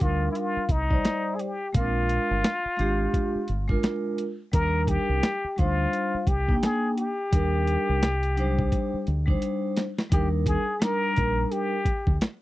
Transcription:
0.00 D2 G3 D4 D#4 F4 A#4, kick, closed hi-hat
0.31 E4, closed hi-hat
0.36 F4
0.57 muted fingered electric bass stroke
0.69 C2 D#4, kick, closed hi-hat
0.89 G3 D#4 C5 D5, kick
1.05 snare, closed hi-hat
1.35 G#4
1.39 G4, closed hi-hat
1.73 A#1 G#3 C4 F4 A#4, kick, closed hi-hat
1.80 D4
2.09 closed hi-hat
2.31 G1
2.44 snare, closed hi-hat
2.65 muted fingered electric bass stroke
2.77 G#1 G#3 D4 F4 G4, closed hi-hat
3.14 kick, closed hi-hat
3.35 muted fingered electric bass stroke
3.48 G1, closed hi-hat
3.67 G#3 D4 F4 A#4, kick
3.83 snare, closed hi-hat
4.18 closed hi-hat
4.52 D#2 G3 D4 D#4 A#4, kick, closed hi-hat
4.87 G4, kick, closed hi-hat
5.09 C2
5.23 snare, closed hi-hat
5.44 muted fingered electric bass stroke
5.56 D2 G3 D4 D#4 F4 C5, kick, closed hi-hat
5.93 closed hi-hat
6.14 muted fingered electric bass stroke
6.27 C2 G4, kick, closed hi-hat
6.47 A#3 D4 D#4 G5, kick
6.63 G#4, snare, closed hi-hat
6.97 G4, closed hi-hat
7.31 D#2 G3 D4 D#4 A#4, kick, closed hi-hat
7.67 closed hi-hat
7.89 C2
8.03 snare, closed hi-hat
8.23 closed hi-hat
8.35 F#3 D4 D#4 C5, closed hi-hat
8.42 G3
8.59 kick
8.72 kick, closed hi-hat
8.94 muted fingered electric bass stroke
9.07 D2, closed hi-hat
9.26 G3 D4 D#4, kick
9.30 C5
9.42 closed hi-hat
9.76 snare, closed hi-hat
9.98 snare
10.10 D#2 G3 D4 D#4 G4, kick, closed hi-hat
10.14 A#4
10.46 G#4, kick, closed hi-hat
10.79 G3 D4 D#4 A#4, snare, closed hi-hat
10.84 A#4
11.16 A#1, kick, closed hi-hat
11.51 G4, closed hi-hat
11.85 kick, closed hi-hat
12.07 D2, kick
12.21 snare, closed hi-hat

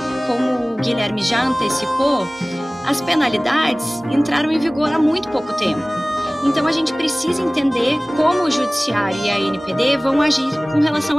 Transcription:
0.00 D#4
0.08 C2 C4 D#4 G4
0.38 C4 D#4 G4
0.78 C3 C4 D#4 G4
0.88 C4 D#4 A#4
1.09 C2
1.19 C2 A#4
1.29 C4 D#4 G4
1.39 F2 C5
1.60 D2 C4 F4 G#4
1.70 F2 C4 F4 G#4
1.79 C5
2.01 C4 F4 A#4
2.19 A#4
2.40 F3 C4 F4 G#4
2.52 C4 F4 G#4
2.58 G#4
2.71 F2
2.81 C2
2.92 C4 F4 G#4
3.01 A#1 F4
3.20 G1 A#3 D#4 F4
3.25 F4
3.29 A#1 A#3 D#4 F4
3.34 F4
3.44 F4
3.52 F4
3.60 A#3 D#4 F4
3.68 F4
3.75 F4
3.82 A#1 F4
3.89 F4
4.02 A#2 A#3 D4 F4
4.13 A#3 D4 G#4
4.23 A#1
4.43 G#1
4.54 A#3 D4 F4
4.64 G#1
4.84 F1 B3 D#4 G#4
4.93 G#1 B3 D#4 G#4
5.00 G#4
5.06 G#4
5.14 G#4
5.22 B3 D#4 G#4
5.27 G#4
5.46 D#5
5.65 G#2 B3 D#4 G#4
5.77 B3 D#4 B4
5.88 D#5
5.96 G#1
6.06 G#1
6.16 B3 D#4 G#4
6.26 F1 D5
6.46 D2 C4 F4 G#4
6.56 F1 C4 F4 A#4
6.68 C5
6.76 C5
6.84 C4 C5
6.88 F4 A#4 C5
6.98 C5
7.05 C5
7.13 C5
7.21 C5
7.27 F2 C4 F4 G#4 C5
7.38 C4 F4 G4 C5
7.45 C5
7.52 C5
7.58 F1
7.68 F1 C5
7.78 C4 F4 G#4 C5
7.84 A#1 C5
7.91 C5
7.99 C5
8.08 G#1 D4 F4 A#4 C5
8.15 C5
8.19 A#1 D4 F4 A#4
8.30 D5
8.49 D4 F4 G#4 D5
8.89 A#2 D4 F4 A#4
8.99 D4 F4 C5
9.11 F5
9.20 A#1
9.30 A#1 D#5
9.39 D4 F4 A#4 D#5
9.45 D#5
9.50 D#2 D#5
9.59 D#5
9.67 C2 D#4 G4 D#5
9.72 A#4 D#5
9.80 D#2 D#4 G4 A#4 D#5
9.92 D#5
9.98 D#5
10.07 D#5
10.12 D#4 G4 A#4 D#5
10.23 D#5
10.29 D#5
10.37 D#5
10.45 D#5
10.52 D#3 D#4 G4 A#4 D#5
10.62 D#4 G4 A#4
10.72 A#2
10.92 G2 G4
11.03 D#4 G4 A#4

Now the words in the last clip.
como o Guilherme já antecipou, as penalidades entraram em vigor há muito pouco tempo. Então a gente precisa entender como o judiciário e a NPD vão agir com relação